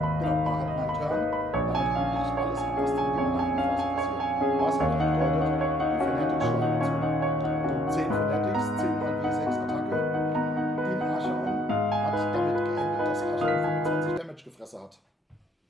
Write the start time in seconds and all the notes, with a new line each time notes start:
Already playing: G#1 D#2 D#4 B4 D#5 F5 B5
0.03 B5
0.23 D#4 F5
0.46 B5
0.68 D#5
0.89 B5
1.11 D#4 B4
1.33 B5
1.54 A#1 C#5
1.75 G#5
1.95 C#4 F5
2.16 G#5
2.37 C#5
2.57 G#5
2.77 C#4 G#4
2.98 G#5
3.18 F2 C#5
3.39 G#5
3.58 C#4 F5
3.79 G#5
3.98 C#5
4.20 G#5
4.40 C#4 G#4
4.59 G#5
4.80 D#2 C#5
4.99 D#4 F#5
5.20 C#4 C#5
5.41 D#4 F#5
5.61 C#5
5.80 D#4 F#5
6.00 C#4 F#4
6.20 D#4 F#5
6.41 A#2 C#5
6.61 D#4 F#5
6.81 C#4 C#5
7.02 D#4 F#5
7.22 C#5
7.44 D#4 F#5
7.64 C#4 F#4
7.87 D#4 F#5
8.10 G#2 B4
8.32 D#4 F#5
8.54 B3 A#5
8.78 D#4 F#5
9.01 B4
9.24 D#4 F#5
9.46 B3 F#4
9.68 D#4 F#5
9.91 D#3 B4
10.14 D#4 F#5
10.35 B3 A#5
10.57 D#4 F#5
10.78 B4
11.01 D#4 F#5
11.24 B3 F#4
11.46 D#4 F#5
11.69 G#2 F5
11.92 G#5
12.13 D#4 B4
12.34 F4
12.55 B4
12.77 G#5
12.99 D#4 B4
13.21 F4
13.41 D#3 F5 D#6 F6
13.48 B6
13.64 G#5
13.85 D#4 B4
14.06 F4